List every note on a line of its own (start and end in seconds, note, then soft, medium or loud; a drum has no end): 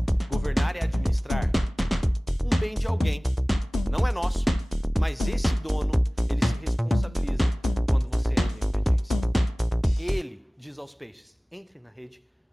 0.08 0.17 D#1 loud
0.08 kick loud
0.08 closed hi-hat medium
0.08 cabasa soft
0.20 snare soft
0.20 closed hi-hat soft
0.20 cabasa soft
0.32 0.41 D#1 medium
0.32 closed hi-hat soft
0.32 high tom medium
0.32 cabasa medium
0.45 0.54 D#1 medium
0.45 closed hi-hat soft
0.45 cabasa soft
0.57 0.66 A#1 loud
0.57 kick loud
0.57 snare loud
0.57 closed hi-hat medium
0.57 cabasa soft
0.69 closed hi-hat soft
0.69 cabasa soft
0.81 0.90 A#1 medium
0.81 closed hi-hat medium
0.81 cabasa medium
0.93 1.03 A#1 medium
0.93 closed hi-hat soft
0.93 high tom medium
0.93 cabasa soft
1.05 1.15 D#1 loud
1.05 kick loud
1.05 closed hi-hat medium
1.05 cabasa soft
1.18 closed hi-hat soft
1.18 cabasa soft
1.30 1.39 D#1 medium
1.30 closed hi-hat medium
1.30 high tom medium
1.30 cabasa medium
1.42 1.51 D#1 medium
1.42 kick medium
1.42 closed hi-hat soft
1.42 cabasa soft
1.54 1.63 D#1 loud
1.54 kick loud
1.54 snare loud
1.54 closed hi-hat medium
1.54 cabasa soft
1.67 closed hi-hat soft
1.79 1.88 D#1 medium
1.79 snare medium
1.79 closed hi-hat medium
1.79 cabasa medium
1.91 2.00 D#1 medium
1.91 snare loud
1.91 closed hi-hat soft
1.91 cabasa soft
2.03 2.12 F1 loud
2.03 kick loud
2.03 closed hi-hat medium
2.03 cabasa soft
2.15 closed hi-hat soft
2.15 cabasa soft
2.27 2.37 F1 medium
2.27 open hi-hat loud
2.27 cabasa medium
2.40 2.49 F1 medium
2.40 closed hi-hat soft
2.40 cabasa soft
2.52 2.61 F2 loud
2.52 kick loud
2.52 snare loud
2.52 closed hi-hat medium
2.52 cabasa soft
2.64 closed hi-hat soft
2.64 cabasa soft
2.76 2.85 F1 medium
2.76 open hi-hat loud
2.76 cabasa medium
2.88 2.98 F2 medium
2.88 closed hi-hat soft
2.88 cabasa soft
3.00 3.10 F2 loud
3.00 kick loud
3.00 closed hi-hat medium
3.00 high tom medium
3.00 cabasa soft
3.13 closed hi-hat soft
3.13 cabasa soft
3.25 3.34 C2 medium
3.25 open hi-hat loud
3.25 cabasa medium
3.37 3.46 C2 medium
3.37 closed hi-hat soft
3.37 cabasa soft
3.49 3.58 F1 loud
3.49 kick loud
3.49 snare loud
3.49 closed hi-hat medium
3.49 cabasa soft
3.62 closed hi-hat soft
3.62 cabasa soft
3.74 3.83 F1 medium
3.74 open hi-hat loud
3.74 high tom medium
3.74 cabasa medium
3.86 3.95 F1 medium
3.86 closed hi-hat soft
3.86 cabasa soft
3.98 4.07 F1 loud
3.98 kick loud
3.98 closed hi-hat medium
3.98 cabasa soft
4.10 closed hi-hat soft
4.10 cabasa soft
4.22 4.32 F1 medium
4.22 open hi-hat medium
4.22 cabasa medium
4.35 4.44 F1 medium
4.35 closed hi-hat soft
4.35 cabasa soft
4.47 4.56 D#1 loud
4.47 kick loud
4.47 snare loud
4.47 closed hi-hat medium
4.47 cabasa soft
4.59 open hi-hat medium
4.59 cabasa soft
4.71 4.80 D#1 medium
4.71 open hi-hat loud
4.71 cabasa medium
4.83 4.93 D#1 medium
4.83 closed hi-hat soft
4.83 cabasa soft
4.96 5.05 F1 loud
4.96 kick loud
4.96 closed hi-hat medium
4.96 cabasa soft
5.08 closed hi-hat soft
5.08 cabasa soft
5.20 5.29 F1 medium
5.20 open hi-hat loud
5.20 high tom medium
5.20 cabasa medium
5.32 5.41 F1 medium
5.32 closed hi-hat soft
5.32 cabasa soft
5.44 5.54 G#1 loud
5.44 kick loud
5.44 snare loud
5.44 closed hi-hat medium
5.44 cabasa soft
5.57 closed hi-hat soft
5.57 cabasa soft
5.69 5.78 G#1 medium
5.69 open hi-hat loud
5.69 cabasa medium
5.81 5.90 G#1 medium
5.81 closed hi-hat soft
5.81 cabasa soft
5.93 6.02 A#1 loud
5.93 kick loud
5.93 closed hi-hat medium
5.93 cabasa soft
6.06 closed hi-hat soft
6.06 cabasa soft
6.18 6.27 A#1 loud
6.18 open hi-hat loud
6.18 cabasa medium
6.30 6.39 A#1 medium
6.30 closed hi-hat soft
6.30 cabasa soft
6.42 6.51 A#2 loud
6.42 kick loud
6.42 snare loud
6.42 closed hi-hat medium
6.42 cabasa soft
6.54 closed hi-hat soft
6.54 cabasa soft
6.66 6.76 A#1 medium
6.66 open hi-hat loud
6.66 cabasa medium
6.79 6.88 A#2 medium
6.79 closed hi-hat soft
6.79 cabasa soft
6.91 7.00 A#2 loud
6.91 kick loud
6.91 closed hi-hat medium
6.91 high tom medium
6.91 cabasa soft
7.03 closed hi-hat soft
7.03 cabasa soft
7.15 7.24 F1 loud
7.15 open hi-hat loud
7.15 cabasa medium
7.27 7.37 F1 medium
7.27 closed hi-hat soft
7.27 cabasa soft
7.40 7.49 A#1 loud
7.40 kick loud
7.40 snare loud
7.40 closed hi-hat medium
7.40 cabasa soft
7.52 closed hi-hat soft
7.52 cabasa soft
7.64 7.73 A#1 medium
7.64 open hi-hat loud
7.64 high tom medium
7.64 cabasa medium
7.76 7.85 A#1 medium
7.76 closed hi-hat soft
7.76 cabasa soft
7.88 7.98 A#1 loud
7.88 kick loud
7.88 closed hi-hat medium
7.88 cabasa soft
8.01 closed hi-hat soft
8.01 cabasa soft
8.13 8.22 A#1 loud
8.13 open hi-hat loud
8.13 cabasa medium
8.25 8.34 A#1 medium
8.25 closed hi-hat soft
8.25 cabasa soft
8.37 8.46 G#1 loud
8.37 kick loud
8.37 snare loud
8.37 closed hi-hat medium
8.37 cabasa soft
8.49 open hi-hat medium
8.49 cabasa soft
8.61 8.71 G#1 medium
8.61 open hi-hat loud
8.61 cabasa medium
8.74 8.83 G#1 medium
8.74 closed hi-hat soft
8.74 cabasa soft
8.86 8.95 A#1 loud
8.86 kick loud
8.86 closed hi-hat medium
8.86 cabasa soft
8.98 closed hi-hat soft
8.98 cabasa soft
9.10 9.19 A#1 medium
9.10 open hi-hat loud
9.10 high tom medium
9.10 cabasa medium
9.23 9.32 A#1 medium
9.23 closed hi-hat soft
9.23 cabasa soft
9.35 9.44 A#1 loud
9.35 kick loud
9.35 snare loud
9.35 closed hi-hat medium
9.35 cabasa soft
9.47 closed hi-hat soft
9.47 cabasa soft
9.59 9.68 A#1 medium
9.59 open hi-hat loud
9.59 cabasa medium
9.71 9.80 A#1 medium
9.71 closed hi-hat soft
9.71 cabasa soft
9.84 9.93 F1 loud
9.84 kick loud
9.84 closed hi-hat medium
9.84 crash loud
9.84 cabasa soft
9.96 cabasa soft
10.08 10.17 F1 medium
10.08 open hi-hat loud
10.08 cabasa medium